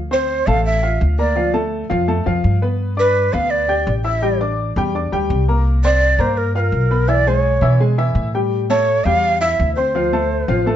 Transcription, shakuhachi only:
0.13 0.48 C5 medium
0.47 0.65 F5 loud
0.65 0.99 E5 medium
1.19 1.52 D5 medium
2.99 3.35 B4 medium
3.33 3.52 F5 loud
3.50 3.87 D5 medium
4.05 4.38 E5 medium
5.85 6.22 D5 loud
6.21 6.39 C5 medium
6.37 6.55 A#4 medium
6.56 7.10 A#4 medium
6.56 6.61 B4 medium
7.09 7.29 D5 loud
7.28 7.81 C#5 medium
8.70 9.06 C#5 loud
9.05 9.40 F5 loud
9.41 9.74 E5 loud
9.75 10.75 C5 medium

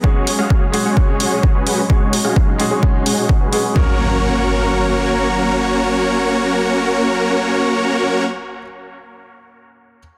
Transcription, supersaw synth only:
0.04 0.30 G#3 medium
0.04 0.30 C#4 medium
0.04 0.30 F#4 medium
0.04 0.30 G#4 medium
0.04 0.30 C#5 loud
0.39 0.65 G#3 medium
0.39 0.65 C#4 medium
0.39 0.65 F#4 medium
0.39 0.65 G#4 medium
0.39 0.65 F5 loud
0.85 1.17 G#3 medium
0.85 1.17 C#4 medium
0.85 1.17 F#4 medium
0.85 1.17 G#4 medium
0.85 1.17 C#5 loud
1.20 1.52 G#3 loud
1.20 1.52 C#4 medium
1.20 1.52 F#4 medium
1.20 1.52 G#4 medium
1.20 1.52 C#5 loud
1.55 1.81 G#3 medium
1.55 1.81 C#4 medium
1.55 1.81 F#4 medium
1.55 1.81 G#4 medium
1.55 1.81 B4 medium
1.90 2.16 G#3 medium
1.90 2.16 C#4 medium
1.90 2.16 F#4 medium
1.90 2.16 G#4 medium
1.90 2.16 C#5 loud
2.25 2.51 G#3 loud
2.25 2.51 C#4 medium
2.25 2.51 F#4 medium
2.25 2.51 G#4 medium
2.25 2.51 F5 loud
2.71 3.03 G#3 loud
2.71 3.03 C#4 medium
2.71 3.03 F#4 medium
2.71 3.03 G#4 medium
2.71 3.03 C#5 loud
3.06 3.38 G#3 loud
3.06 3.38 C#4 medium
3.06 3.38 F#4 medium
3.06 3.38 G#4 medium
3.06 3.38 C#5 loud
3.41 3.67 G#3 medium
3.41 3.67 C#4 medium
3.41 3.67 F#4 medium
3.41 3.67 G#4 medium
3.41 3.67 B4 medium
3.76 8.24 A#3 medium
3.76 8.24 C#4 medium
3.76 8.24 F#4 medium
3.76 8.24 A#4 medium
3.76 8.24 C#5 medium

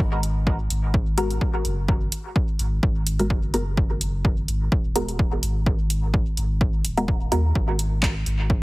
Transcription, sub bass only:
0.00 0.67 G#1 loud
0.70 1.38 G#1 medium
1.65 2.09 F#1 medium
2.59 2.79 G#1 medium
2.83 3.32 G#1 medium
3.30 4.45 F#1 medium
4.48 4.68 G#1 medium
4.72 5.40 D#1 medium
5.43 6.23 G#1 medium
6.37 6.82 G#1 medium
6.85 7.29 D#1 loud
7.32 7.52 D#2 medium
7.55 8.23 G#1 loud
8.26 8.62 G#1 medium

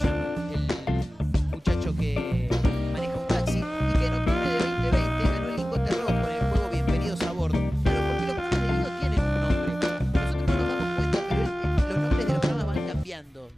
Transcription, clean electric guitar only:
0.03 0.34 C4 medium
0.03 0.34 F4 medium
0.03 0.34 A4 medium
0.03 0.35 D5 medium
0.54 muted clean electric guitar stroke soft
0.69 muted clean electric guitar stroke soft
0.87 1.00 C4 medium
0.87 1.01 F4 medium
0.87 1.02 A4 medium
0.87 1.02 F5 medium
1.02 muted clean electric guitar stroke soft
1.20 muted clean electric guitar stroke medium
1.34 muted clean electric guitar stroke soft
1.53 muted clean electric guitar stroke soft
1.67 1.85 C4 medium
1.67 1.85 F4 medium
1.67 1.84 A4 medium
1.67 1.83 D5 medium
1.84 muted clean electric guitar stroke soft
1.98 muted clean electric guitar stroke soft
2.16 2.30 C4 medium
2.16 2.31 F4 medium
2.16 2.31 A4 medium
2.16 2.31 D5 medium
2.31 muted clean electric guitar stroke soft
2.50 muted clean electric guitar stroke soft
2.64 2.95 A#3 medium
2.64 2.95 D#4 medium
2.64 2.95 G4 medium
2.64 2.95 D5 medium
3.14 muted clean electric guitar stroke soft
3.29 muted clean electric guitar stroke soft
3.47 3.61 A#3 medium
3.47 3.61 D#4 medium
3.47 3.62 G4 medium
3.47 3.62 D#5 medium
3.62 muted clean electric guitar stroke soft
3.80 muted clean electric guitar stroke soft
3.94 muted clean electric guitar stroke soft
4.12 muted clean electric guitar stroke soft
4.26 4.45 A#3 medium
4.26 4.45 D#4 medium
4.26 4.44 G4 medium
4.26 4.44 D5 medium
4.45 muted clean electric guitar stroke soft
4.59 muted clean electric guitar stroke medium
4.92 5.07 A#3 medium
4.92 5.07 D#4 medium
4.92 5.07 G4 medium
4.92 5.08 D5 medium
5.11 muted clean electric guitar stroke soft
5.24 5.55 A#3 medium
5.24 5.55 D#4 medium
5.24 5.55 G4 loud
5.24 5.56 D5 loud
5.75 muted clean electric guitar stroke soft
5.90 muted clean electric guitar stroke soft
6.08 6.21 A#3 medium
6.08 6.22 D#4 medium
6.08 6.22 G4 medium
6.08 6.23 D#5 medium
6.22 muted clean electric guitar stroke soft
6.41 muted clean electric guitar stroke soft
6.54 muted clean electric guitar stroke soft
6.73 muted clean electric guitar stroke soft
6.88 7.06 A#3 medium
6.88 7.07 D#4 medium
6.88 7.06 G4 loud
6.88 7.05 D5 medium
7.06 muted clean electric guitar stroke medium
7.21 muted clean electric guitar stroke soft
7.53 7.68 A#3 medium
7.53 7.68 D#4 medium
7.53 7.68 G4 medium
7.53 7.69 D5 medium
7.72 muted clean electric guitar stroke soft
7.86 8.16 C4 medium
7.86 8.17 F4 loud
7.86 8.17 A4 medium
7.86 8.17 D5 medium
8.37 muted clean electric guitar stroke medium
8.52 muted clean electric guitar stroke medium
8.69 8.83 C4 medium
8.69 8.84 F4 medium
8.69 8.84 A4 medium
8.69 8.84 F5 medium
8.84 muted clean electric guitar stroke soft
9.02 muted clean electric guitar stroke soft
9.18 muted clean electric guitar stroke soft
9.36 muted clean electric guitar stroke soft
9.50 9.68 C4 medium
9.50 9.68 F4 medium
9.50 9.68 A4 medium
9.50 9.67 D5 medium
9.68 muted clean electric guitar stroke medium
9.82 muted clean electric guitar stroke soft
10.01 muted clean electric guitar stroke medium
10.15 10.29 C4 medium
10.15 10.29 F4 medium
10.15 10.29 A4 medium
10.15 10.30 D5 medium
10.33 10.45 C4 soft
10.33 10.45 F4 medium
10.33 10.45 A4 medium
10.33 10.44 D5 medium
10.47 10.60 B3 medium
10.47 10.60 E4 medium
10.47 10.61 G#4 loud
10.47 10.61 C#5 medium
10.60 10.78 C4 medium
10.60 10.78 F4 medium
10.60 10.78 A4 loud
10.60 10.79 D5 medium
10.98 muted clean electric guitar stroke medium
11.13 muted clean electric guitar stroke soft
11.31 11.45 C4 medium
11.31 11.46 F4 medium
11.31 11.46 A4 medium
11.31 11.45 F5 medium
11.46 muted clean electric guitar stroke soft
11.64 muted clean electric guitar stroke medium
11.79 muted clean electric guitar stroke soft
11.97 muted clean electric guitar stroke soft
12.11 12.29 C4 medium
12.11 12.29 F4 medium
12.11 12.29 A4 medium
12.11 12.28 D5 loud
12.29 muted clean electric guitar stroke soft
12.44 muted clean electric guitar stroke soft
12.76 12.90 C4 medium
12.76 12.90 F4 medium
12.76 12.91 A4 medium
12.76 12.91 D5 medium
12.94 muted clean electric guitar stroke soft

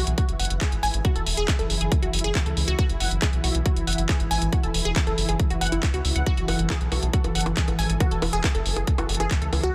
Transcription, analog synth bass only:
0.07 0.14 B1 medium
0.29 0.35 F#1 medium
0.40 0.46 F#1 loud
0.50 0.57 F#1 medium
0.72 0.79 G#1 medium
0.83 0.90 G#1 loud
0.94 1.01 G#1 medium
1.16 1.22 E1 medium
1.26 1.33 E1 loud
1.37 1.44 E1 medium
1.59 1.66 F#1 medium
1.70 1.77 F#1 loud
1.81 1.88 F#1 medium
2.03 2.09 F#1 medium
2.13 2.20 F#1 loud
2.24 2.31 F#1 medium
2.46 2.53 C#2 medium
2.57 2.64 C#2 loud
2.68 2.75 C#2 medium
2.90 2.96 F#1 medium
3.00 3.07 F#1 loud
3.11 3.18 F#1 medium
3.33 3.40 B1 medium
3.44 3.51 B1 loud
3.55 3.62 B1 medium
3.76 3.83 F#1 medium
3.87 3.94 F#1 loud
3.98 4.05 F#1 medium
4.20 4.27 G#1 medium
4.31 4.38 G#1 loud
4.42 4.48 G#1 medium
4.63 4.70 E1 medium
4.74 4.81 E1 loud
4.85 4.92 E1 loud
5.07 5.14 F#1 medium
5.18 5.25 F#1 loud
5.29 5.35 F#1 medium
5.50 5.57 F#1 medium
5.61 5.68 F#1 loud
5.72 5.79 F#1 medium
5.94 6.01 C#2 medium
6.05 6.12 C#2 loud
6.16 6.22 C#2 medium
6.37 6.44 F#1 medium
6.48 6.55 F#1 loud
6.59 6.66 F#1 medium
6.81 6.88 B1 medium
6.92 6.98 B1 loud
7.03 7.09 B1 medium
7.24 7.31 F#1 medium
7.35 7.42 F#1 loud
7.46 7.53 F#1 medium
7.68 7.75 G#1 medium
7.79 7.85 G#1 loud
7.90 7.96 G#1 medium
8.11 8.18 E1 medium
8.22 8.29 E1 loud
8.33 8.40 E1 loud
8.55 8.62 F#1 medium
8.66 8.72 F#1 loud
8.77 8.83 F#1 medium
8.98 9.05 F#1 medium
9.09 9.16 F#1 loud
9.20 9.27 F#1 medium
9.42 9.48 C#2 medium
9.53 9.59 C#2 loud
9.63 9.70 C#2 medium

